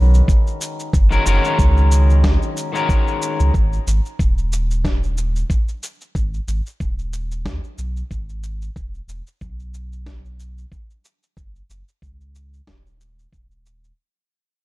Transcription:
Already playing: sub bass B1, clean electric guitar D#3 G#3 C#4 F#4 B4
0.14 shaker
0.28 kick, shaker
0.47 shaker
0.61 shaker
0.80 shaker
0.93 sub bass F#1, kick, shaker
1.10 clean electric guitar D#3 G#3 C#4 F#4 A#4, shaker
1.24 sub bass F#1, clean electric guitar D#3 G#3 C#4 F#4 A#4, shaker
1.44 shaker
1.59 sub bass C#2, kick, shaker
1.77 shaker
1.92 shaker
2.10 shaker
2.23 sub bass C#2, kick, snare, shaker
2.42 shaker
2.57 shaker
2.73 clean electric guitar D#3 G#3 C#4 F#4, shaker
2.77 clean electric guitar A#4
2.89 kick, shaker
3.08 shaker
3.22 shaker
3.40 sub bass C#2, shaker
3.54 sub bass G#1, kick, shaker
3.73 shaker
3.87 sub bass G#1, shaker
4.06 shaker
4.19 sub bass D#1, kick, shaker
4.38 shaker
4.52 shaker
4.71 shaker
4.85 kick, snare, shaker
5.03 shaker
5.18 shaker
5.36 shaker
5.50 kick, shaker
5.68 shaker
5.83 shaker
6.01 shaker
6.15 sub bass G#1, kick, shaker
6.34 shaker
6.48 sub bass G#1, shaker
6.66 shaker
6.80 sub bass D#1, kick, shaker
6.99 shaker
7.13 shaker
7.31 shaker
7.45 sub bass D#2, kick, snare, shaker
7.64 shaker
7.78 sub bass B1, shaker
7.97 shaker
8.11 sub bass G#1, kick, shaker
8.29 shaker
8.43 shaker
8.62 shaker
8.76 sub bass E1, kick, shaker
8.95 shaker
9.08 sub bass E1, shaker
9.27 shaker
9.41 sub bass B1, kick, shaker
9.59 shaker
9.74 shaker
9.92 shaker
10.06 kick, snare, shaker
10.25 shaker
10.40 shaker
10.58 shaker
10.72 kick, shaker
10.90 shaker
11.05 shaker
11.23 shaker
11.37 sub bass F#1, kick, shaker
11.56 shaker
11.70 sub bass F#1, shaker
11.88 shaker
12.02 sub bass C#2, kick, shaker
12.21 shaker
12.35 shaker
12.53 shaker
12.67 sub bass D#1, kick, snare, shaker
12.86 shaker
13.01 shaker
13.19 shaker
13.32 sub bass D#1, kick, shaker
13.51 shaker
13.66 shaker
13.84 shaker

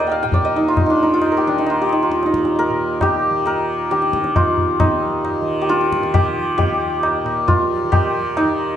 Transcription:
Already playing: tanpura D#2 A#2 D#3, santur F4 A#4 F5
0.00 santur D#5
0.07 santur G5, tabla na
0.11 santur F5
0.23 tanpura A#2, santur G5
0.32 santur D5, tabla tin, tabla ge
0.45 santur D#5
0.56 santur D#4
0.68 santur F4
0.77 tabla na, tabla ge
0.86 tanpura D#3, santur D4 D#4
1.03 santur D#4
1.14 santur F4
1.22 tabla na
1.32 santur A#4
1.37 santur G4
1.47 tanpura D#3, santur D4
1.58 santur D#4
1.67 santur F4, tabla na
1.82 santur G4
1.89 santur D#4, tabla na
2.03 santur F4
2.08 tanpura D#2, tabla te
2.23 santur D#4, tabla te
2.34 tabla ke
2.45 tabla te
2.56 santur A#4, tabla tin
2.69 tanpura A#2
3.01 santur G4, tabla na, tabla ge
3.31 tanpura D#3
3.46 santur A#4, tabla na
3.91 tanpura D#3, santur G4, tabla te
4.02 tabla te
4.13 tabla ke
4.24 tabla te
4.36 santur F4, tabla na, tabla ge
4.52 tanpura D#2
4.58 tabla ge
4.80 tanpura A#2, santur D#4, tabla na, tabla ge
5.25 tabla na
5.41 tanpura D#3
5.61 santur G4
5.69 santur F4, tabla te
5.81 tabla te
5.92 tabla ke
6.02 tanpura D#3, tabla te
6.14 santur G4, tabla tin, tabla ge
6.58 santur G4, tabla tin, tabla ge
6.63 tanpura D#2
7.03 tabla na
7.24 tanpura A#2, tabla na
7.48 santur F4, tabla tin, tabla ge
7.84 tanpura D#3
7.92 santur G4, tabla na, tabla ge
8.37 santur D#4, tabla na
8.45 tanpura D#3

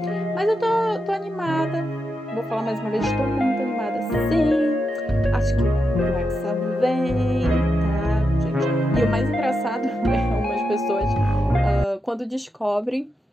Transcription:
Already playing: synth keys F3
0.02 synth keys F4
0.06 synth keys G4 G#4, soft synth lead D#5
0.13 synth keys D#5
1.46 synth keys C#3 C#4
1.54 synth keys E4
1.58 synth keys G#4 D#5
2.28 synth keys E5
2.50 synth keys G#5
2.65 synth keys A#5
2.98 upright bass G#1, synth keys G#3 D#4 F4
3.04 synth keys A#4 C5, soft synth lead G#5
3.41 soft synth lead F5
4.09 upright bass A#1, synth keys A#3 F4 G#4
4.14 synth keys A#4 C#5, soft synth lead D#5
4.51 soft synth lead C#5
4.88 soft synth lead D#5
5.09 upright bass G#1
5.23 upright bass G1, soft synth lead C#5
5.57 upright bass C2, synth keys A#3 F4
5.61 synth keys G#4 C#5 D#5
5.94 upright bass F1, synth keys F3 F4 G4
5.99 synth keys G#4 D#5, soft synth lead C5
7.09 upright bass G#1
7.43 upright bass C#2, synth keys E3 C#4 D#4
7.49 synth keys G#4 D#5
7.53 synth keys E4
8.05 upright bass C2
8.54 synth keys C#3 C#4 E4
8.60 synth keys G#4 C5
8.91 upright bass G#1, synth keys G#3 D#4
8.95 synth keys F4 A#4 C5, soft synth lead D#5
9.33 soft synth lead F5
10.02 upright bass A#1, synth keys A#3 F4 G#4
10.07 synth keys C5 C#5, soft synth lead G5
10.44 soft synth lead G#5
11.01 upright bass G#1
11.16 upright bass G1
11.50 upright bass C2, synth keys A#3 F4
11.54 synth keys G#4 C5 D#5, soft synth lead F5

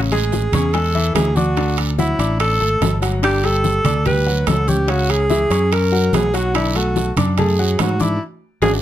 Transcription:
Already playing: fingered electric bass A1
0.12 upright piano G#3 G#4 G#5, alto saxophone G#4, high bongo, high conga, high timbale
0.32 high bongo, high conga, low timbale, short guiro
0.52 fingered electric bass E2, upright piano C#4 C#5 C#6, high conga, low conga, high timbale, short guiro
0.73 upright piano G#3 G#4 G#5, alto saxophone A4, high bongo, high conga, high timbale, long guiro
0.95 upright piano E3 E4 E5, high bongo, high conga
1.15 fingered electric bass D2, alto saxophone G#4, high bongo, low bongo, high conga, high timbale, low timbale, short guiro
1.36 upright piano D4 D5 D6, alto saxophone F#4, high bongo, high conga, short guiro
1.57 upright piano D3 D4 D5, high bongo, high conga, high timbale, long guiro
1.78 high bongo, high conga, high timbale
1.98 upright piano F#3 F#4 F#5, alto saxophone E4, high bongo, high conga, low timbale, short guiro
2.19 fingered electric bass A1, upright piano D4 D5 D6, high timbale, short guiro
2.40 alto saxophone A4, high bongo, high conga, high timbale, long guiro
2.60 fingered electric bass G#1, upright piano A3 A4 A5, high bongo, high conga
2.81 fingered electric bass G1, high bongo, low bongo, high conga, high timbale, low timbale, short guiro
3.02 upright piano F#3 F#4 F#5, high bongo, high timbale, short guiro
3.22 upright piano D3 D4 D5, alto saxophone G4, high bongo, high conga, high timbale, long guiro
3.44 upright piano G3 G4 G5, alto saxophone A4, high bongo, high conga, high timbale
3.64 high bongo, high conga, low timbale, short guiro
3.84 fingered electric bass D2, upright piano D4 D5 D6, high conga, low conga, high timbale, short guiro
4.05 upright piano G3 G4 G5, alto saxophone B4, high bongo, high conga, low conga, high timbale, long guiro
4.27 upright piano F#3 F#4 F#5, high bongo, high conga
4.47 fingered electric bass C#2, alto saxophone A4, high bongo, low bongo, high conga, high timbale, low timbale, short guiro
4.67 upright piano C#4 C#5 C#6, alto saxophone G4, high bongo, high conga, short guiro
4.88 upright piano C#3 C#4 C#5, alto saxophone F#4, high bongo, high conga, high timbale, long guiro
5.09 alto saxophone G#4, high bongo, high conga, high timbale
5.30 upright piano E3 E4 E5, high bongo, high conga, low timbale, short guiro
5.50 fingered electric bass F#2, upright piano C#4 C#5 C#6, high timbale, short guiro
5.71 alto saxophone A#4, high bongo, high conga, high timbale, long guiro
5.92 upright piano F#3 F#4 F#5, high bongo, high conga
6.13 fingered electric bass B1, alto saxophone G#4, high bongo, low bongo, high conga, high timbale, low timbale, short guiro
6.34 upright piano F#3 F#4 F#5, alto saxophone F#4, high bongo, high timbale, short guiro
6.54 upright piano D3 D4 D5, alto saxophone E4, high bongo, high conga, high timbale, long guiro
6.75 upright piano A3 A4 A5, alto saxophone F#4, high bongo, high conga, high timbale
6.96 high bongo, high conga, low timbale, short guiro
7.17 fingered electric bass F#2, upright piano D4 D5 D6, high conga, low conga, high timbale, short guiro
7.38 upright piano A3 A4 A5, alto saxophone G#4, high bongo, high conga, low conga, high timbale, long guiro
7.59 upright piano F#3 F#4 F#5, high bongo, high conga
7.79 fingered electric bass G#2, alto saxophone F#4, high bongo, low bongo, high conga, high timbale, low timbale, short guiro
8.00 upright piano D4 D5 D6, alto saxophone E4, high bongo, high conga, short guiro
8.62 fingered electric bass G#1, upright piano D4 F#4 G#4, alto saxophone G#4, low bongo, high conga, high timbale, long guiro

